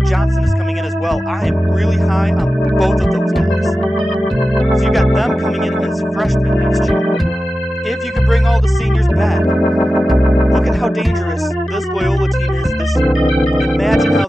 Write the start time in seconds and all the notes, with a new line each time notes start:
Already playing: C2
0.01 G4
0.17 E4
0.47 G2
1.11 G2
1.42 F2 G3 A3 D#4
2.39 C2
2.65 D4
2.69 D#4
3.02 F3 G4
3.16 D#4
3.33 F2 F4
3.50 C5
3.66 F4
3.83 G4
3.99 D#5
4.14 G4
4.30 C2 C5
4.60 C4 A4
4.97 C2
5.25 F2 G3 A3 D#4
6.25 C2
6.53 F4
6.88 F3 G3 A3 D#4 G4
7.14 B4
7.19 F2 C5
8.16 C2
8.64 G4
8.80 C2
8.95 F4
9.09 G3 A3 D#4
9.14 F2
9.44 C4
10.09 C2
10.72 F3 G3 A3 D#4
11.05 F2 F4
11.37 D#4
11.51 F4
11.68 G4
11.84 F#4
12.00 C2 F4
12.17 G4
12.33 C5
12.49 G4
12.64 D2 C5
12.80 D#5
12.95 C2 D3 E3 C4 C5
13.15 D#5
13.29 G5
13.46 D#5
13.60 G5
13.91 G2 E3 A#3 D4 G5